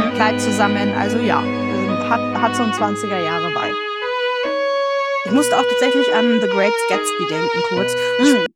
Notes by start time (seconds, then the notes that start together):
Already playing: D#2 C#4 D#5 G5
0.13 G#2 B3 B4 G5
1.01 B3 B4 G#5
1.45 C#5
1.89 D#5
2.35 F#4
2.77 G#2 G#4
3.62 D#4 B5
4.02 B4
4.43 D#4 C#5 B5
5.28 B2 B4
6.09 D#4 G#5
6.51 A#4
6.92 D#4 G#4 G#5
7.34 A#4
7.76 B2 B4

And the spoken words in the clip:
dem Kleid zusammen. Also ja, ähm, hat, hat so ein 20er Jahre Vibe. Ich musste auch tatsächlich an The Great Gatsby denken, kurz. Mhm.